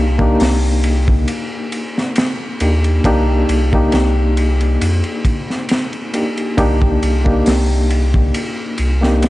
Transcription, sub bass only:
0, 0, Header, 1, 2, 480
1, 0, Start_track
1, 0, Key_signature, -3, "minor"
1, 0, Tempo, 882353
1, 1659, Time_signature, 4, 2, 24, 8
1, 5054, End_track
2, 0, Start_track
2, 0, Title_t, "Sub bass"
2, 0, Program_c, 0, 38
2, 0, Note_on_c, 0, 36, 81
2, 194, Note_off_c, 0, 36, 0
2, 220, Note_on_c, 0, 36, 87
2, 678, Note_off_c, 0, 36, 0
2, 1418, Note_on_c, 0, 39, 84
2, 1632, Note_off_c, 0, 39, 0
2, 1658, Note_on_c, 0, 36, 91
2, 1872, Note_off_c, 0, 36, 0
2, 1897, Note_on_c, 0, 36, 85
2, 2112, Note_off_c, 0, 36, 0
2, 2138, Note_on_c, 0, 36, 90
2, 2597, Note_off_c, 0, 36, 0
2, 2619, Note_on_c, 0, 41, 95
2, 2733, Note_off_c, 0, 41, 0
2, 3581, Note_on_c, 0, 36, 91
2, 3794, Note_off_c, 0, 36, 0
2, 3822, Note_on_c, 0, 36, 80
2, 4034, Note_off_c, 0, 36, 0
2, 4062, Note_on_c, 0, 36, 96
2, 4520, Note_off_c, 0, 36, 0
2, 4781, Note_on_c, 0, 36, 87
2, 5054, Note_off_c, 0, 36, 0
2, 5054, End_track
0, 0, End_of_file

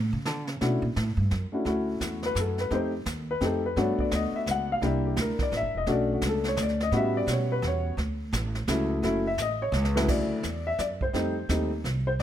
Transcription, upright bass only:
0, 0, Header, 1, 3, 480
1, 0, Start_track
1, 0, Key_signature, 2, "major"
1, 0, Tempo, 351288
1, 827, Time_signature, 3, 2, 24, 8
1, 16697, End_track
2, 0, Start_track
2, 0, Title_t, "Upright bass"
2, 0, Program_c, 0, 32
2, 0, Note_on_c, 0, 45, 81
2, 165, Note_off_c, 0, 45, 0
2, 174, Note_on_c, 0, 49, 88
2, 358, Note_off_c, 0, 49, 0
2, 358, Note_on_c, 0, 50, 101
2, 645, Note_off_c, 0, 50, 0
2, 645, Note_on_c, 0, 49, 93
2, 819, Note_off_c, 0, 49, 0
2, 834, Note_on_c, 0, 47, 78
2, 1114, Note_off_c, 0, 47, 0
2, 1122, Note_on_c, 0, 46, 91
2, 1298, Note_off_c, 0, 46, 0
2, 1316, Note_on_c, 0, 45, 90
2, 1589, Note_off_c, 0, 45, 0
2, 1597, Note_on_c, 0, 43, 85
2, 1775, Note_off_c, 0, 43, 0
2, 1796, Note_on_c, 0, 42, 85
2, 1975, Note_off_c, 0, 42, 0
2, 2253, Note_on_c, 0, 38, 81
2, 2726, Note_off_c, 0, 38, 0
2, 2738, Note_on_c, 0, 40, 84
2, 3204, Note_off_c, 0, 40, 0
2, 3213, Note_on_c, 0, 42, 88
2, 3685, Note_off_c, 0, 42, 0
2, 3697, Note_on_c, 0, 41, 85
2, 4168, Note_off_c, 0, 41, 0
2, 4175, Note_on_c, 0, 39, 88
2, 4647, Note_off_c, 0, 39, 0
2, 4656, Note_on_c, 0, 41, 87
2, 5127, Note_off_c, 0, 41, 0
2, 5141, Note_on_c, 0, 43, 86
2, 5425, Note_off_c, 0, 43, 0
2, 5623, Note_on_c, 0, 38, 91
2, 5899, Note_off_c, 0, 38, 0
2, 6099, Note_on_c, 0, 37, 86
2, 6568, Note_off_c, 0, 37, 0
2, 6579, Note_on_c, 0, 36, 79
2, 7047, Note_off_c, 0, 36, 0
2, 7056, Note_on_c, 0, 38, 93
2, 7342, Note_off_c, 0, 38, 0
2, 7538, Note_on_c, 0, 33, 89
2, 7680, Note_on_c, 0, 31, 61
2, 7700, Note_off_c, 0, 33, 0
2, 7845, Note_off_c, 0, 31, 0
2, 7853, Note_on_c, 0, 28, 57
2, 8007, Note_off_c, 0, 28, 0
2, 8013, Note_on_c, 0, 35, 79
2, 8484, Note_off_c, 0, 35, 0
2, 8493, Note_on_c, 0, 37, 93
2, 8963, Note_off_c, 0, 37, 0
2, 8973, Note_on_c, 0, 38, 90
2, 9443, Note_off_c, 0, 38, 0
2, 9450, Note_on_c, 0, 45, 89
2, 9921, Note_off_c, 0, 45, 0
2, 9931, Note_on_c, 0, 47, 92
2, 10401, Note_off_c, 0, 47, 0
2, 10415, Note_on_c, 0, 40, 96
2, 10883, Note_off_c, 0, 40, 0
2, 10892, Note_on_c, 0, 38, 87
2, 11361, Note_off_c, 0, 38, 0
2, 11376, Note_on_c, 0, 33, 102
2, 11843, Note_off_c, 0, 33, 0
2, 11854, Note_on_c, 0, 37, 101
2, 12322, Note_off_c, 0, 37, 0
2, 12331, Note_on_c, 0, 30, 87
2, 12800, Note_off_c, 0, 30, 0
2, 12816, Note_on_c, 0, 33, 92
2, 13273, Note_off_c, 0, 33, 0
2, 13281, Note_on_c, 0, 37, 106
2, 13755, Note_off_c, 0, 37, 0
2, 13773, Note_on_c, 0, 38, 70
2, 14241, Note_off_c, 0, 38, 0
2, 14254, Note_on_c, 0, 40, 82
2, 14722, Note_off_c, 0, 40, 0
2, 14735, Note_on_c, 0, 42, 88
2, 15203, Note_off_c, 0, 42, 0
2, 15213, Note_on_c, 0, 41, 75
2, 15683, Note_off_c, 0, 41, 0
2, 15699, Note_on_c, 0, 39, 88
2, 16166, Note_off_c, 0, 39, 0
2, 16179, Note_on_c, 0, 36, 89
2, 16647, Note_off_c, 0, 36, 0
2, 16697, End_track
3, 0, Start_track
3, 0, Title_t, "Muted upright bass strokes"
3, 5446, Note_on_c, 9, 29, 41
3, 5583, Note_off_c, 9, 29, 0
3, 5907, Note_on_c, 9, 29, 41
3, 6044, Note_off_c, 9, 29, 0
3, 7359, Note_on_c, 9, 29, 40
3, 7496, Note_off_c, 9, 29, 0
3, 16697, End_track
0, 0, End_of_file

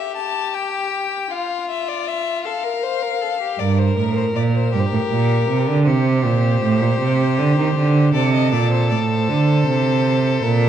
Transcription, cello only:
0, 0, Header, 1, 2, 480
1, 0, Start_track
1, 0, Tempo, 760456
1, 2264, Time_signature, 12, 3, 24, 8
1, 6747, End_track
2, 0, Start_track
2, 0, Title_t, "Cello"
2, 0, Program_c, 0, 42
2, 2264, Note_on_c, 0, 43, 72
2, 2487, Note_off_c, 0, 43, 0
2, 2508, Note_on_c, 0, 45, 77
2, 2742, Note_off_c, 0, 45, 0
2, 2748, Note_on_c, 0, 46, 72
2, 2982, Note_off_c, 0, 46, 0
2, 2993, Note_on_c, 0, 43, 77
2, 3039, Note_off_c, 0, 43, 0
2, 3108, Note_on_c, 0, 45, 73
2, 3155, Note_off_c, 0, 45, 0
2, 3229, Note_on_c, 0, 46, 69
2, 3461, Note_off_c, 0, 46, 0
2, 3465, Note_on_c, 0, 48, 75
2, 3582, Note_on_c, 0, 50, 80
2, 3592, Note_off_c, 0, 48, 0
2, 3705, Note_on_c, 0, 48, 87
2, 3715, Note_off_c, 0, 50, 0
2, 3945, Note_on_c, 0, 46, 77
2, 3954, Note_off_c, 0, 48, 0
2, 4177, Note_off_c, 0, 46, 0
2, 4181, Note_on_c, 0, 45, 82
2, 4298, Note_on_c, 0, 46, 80
2, 4308, Note_off_c, 0, 45, 0
2, 4415, Note_off_c, 0, 46, 0
2, 4419, Note_on_c, 0, 48, 78
2, 4661, Note_on_c, 0, 50, 83
2, 4671, Note_off_c, 0, 48, 0
2, 4777, Note_off_c, 0, 50, 0
2, 4781, Note_on_c, 0, 51, 72
2, 4895, Note_off_c, 0, 51, 0
2, 4899, Note_on_c, 0, 50, 72
2, 5136, Note_off_c, 0, 50, 0
2, 5140, Note_on_c, 0, 48, 82
2, 5382, Note_on_c, 0, 46, 76
2, 5392, Note_off_c, 0, 48, 0
2, 5624, Note_on_c, 0, 45, 76
2, 5633, Note_off_c, 0, 46, 0
2, 5861, Note_on_c, 0, 50, 80
2, 5871, Note_off_c, 0, 45, 0
2, 6098, Note_off_c, 0, 50, 0
2, 6101, Note_on_c, 0, 48, 79
2, 6575, Note_off_c, 0, 48, 0
2, 6586, Note_on_c, 0, 46, 85
2, 6747, Note_off_c, 0, 46, 0
2, 6747, End_track
0, 0, End_of_file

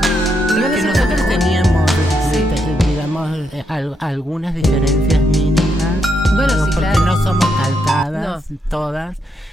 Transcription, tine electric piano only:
0, 0, Header, 1, 2, 480
1, 0, Start_track
1, 0, Tempo, 923077
1, 495, Time_signature, 4, 2, 24, 8
1, 4175, End_track
2, 0, Start_track
2, 0, Title_t, "Tine electric piano"
2, 0, Program_c, 0, 4
2, 0, Control_c, 0, 64, 127
2, 4, Note_on_c, 0, 53, 62
2, 13, Note_on_c, 0, 57, 57
2, 21, Control_c, 0, 64, 0
2, 21, Note_on_c, 0, 63, 60
2, 30, Note_on_c, 0, 66, 70
2, 117, Control_c, 0, 64, 127
2, 1429, Note_off_c, 0, 53, 0
2, 1433, Note_off_c, 0, 57, 0
2, 1437, Note_off_c, 0, 63, 0
2, 1441, Note_off_c, 0, 66, 0
2, 1462, Control_c, 0, 64, 0
2, 2404, Note_on_c, 0, 51, 83
2, 2413, Note_on_c, 0, 56, 75
2, 2421, Note_on_c, 0, 60, 71
2, 2430, Note_on_c, 0, 67, 88
2, 2526, Control_c, 0, 64, 127
2, 4175, Note_off_c, 0, 51, 0
2, 4175, Note_off_c, 0, 56, 0
2, 4175, Note_off_c, 0, 60, 0
2, 4175, Note_off_c, 0, 67, 0
2, 4175, End_track
0, 0, End_of_file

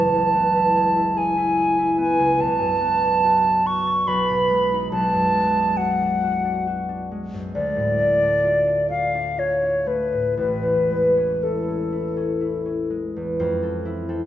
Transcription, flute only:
0, 0, Header, 1, 2, 480
1, 0, Start_track
1, 0, Key_signature, 3, "major"
1, 0, Tempo, 834492
1, 1386, Time_signature, 3, 2, 24, 8
1, 2833, Tempo, 869565
1, 4273, Tempo, 921659
1, 5233, Tempo, 1013514
1, 6673, Tempo, 980392
1, 7153, Tempo, 924499
1, 7603, End_track
2, 0, Start_track
2, 0, Title_t, "Flute"
2, 0, Program_c, 0, 73
2, 0, Note_on_c, 0, 81, 69
2, 675, Note_on_c, 0, 80, 61
2, 684, Note_off_c, 0, 81, 0
2, 1150, Note_off_c, 0, 80, 0
2, 1153, Note_on_c, 0, 80, 65
2, 1385, Note_on_c, 0, 81, 74
2, 1394, Note_off_c, 0, 80, 0
2, 2109, Note_on_c, 0, 85, 67
2, 2117, Note_off_c, 0, 81, 0
2, 2344, Note_on_c, 0, 83, 56
2, 2353, Note_off_c, 0, 85, 0
2, 2826, Note_off_c, 0, 83, 0
2, 2830, Note_on_c, 0, 81, 72
2, 3299, Note_on_c, 0, 78, 63
2, 3308, Note_off_c, 0, 81, 0
2, 4032, Note_off_c, 0, 78, 0
2, 4280, Note_on_c, 0, 74, 67
2, 4969, Note_off_c, 0, 74, 0
2, 4985, Note_on_c, 0, 77, 57
2, 5239, Note_on_c, 0, 73, 49
2, 5247, Note_off_c, 0, 77, 0
2, 5468, Note_on_c, 0, 71, 44
2, 5475, Note_off_c, 0, 73, 0
2, 5706, Note_off_c, 0, 71, 0
2, 5709, Note_on_c, 0, 71, 51
2, 6206, Note_on_c, 0, 69, 40
2, 6213, Note_off_c, 0, 71, 0
2, 6919, Note_off_c, 0, 69, 0
2, 7603, End_track
0, 0, End_of_file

